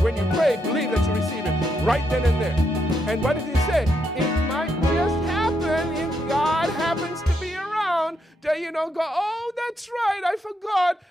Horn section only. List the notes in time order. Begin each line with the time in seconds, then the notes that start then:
3.54 A3 B3 D#4
3.86 A3 B3 D#4
4.19 B3 D#4 F#4
4.83 E3 C#4 G#4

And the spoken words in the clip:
When you pray, believe that you receive it right then and there. And what did he say? It might just happen if God happens to be around to, you know, go, oh, that's right, I forgot.